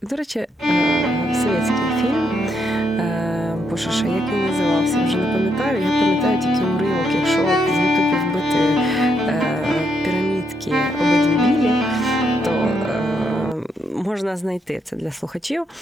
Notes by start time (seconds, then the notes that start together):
0.60 D2 A2 D4
1.05 B3
1.26 B3
1.48 A3
1.69 C4
1.89 B3
2.12 A3
2.30 G3
2.52 A3
3.85 A3
4.06 B3
4.28 C4
4.48 D4
4.93 B3
5.13 A3
5.54 C4
5.76 D2 A2 D4
6.21 B3
6.42 B3
6.63 A3
6.83 C4
7.05 D4
7.25 E4
7.47 F#4
7.69 D4
8.12 C4
8.33 D4
8.77 B3
8.95 B3
9.18 A3
9.40 C4
9.63 D4
9.71 E4
9.78 D4
10.71 C4
10.92 D2 A2 D4
11.38 B3
11.58 B3
11.81 A3
12.02 C4
12.21 B3
12.43 A3
12.64 G3
12.85 A3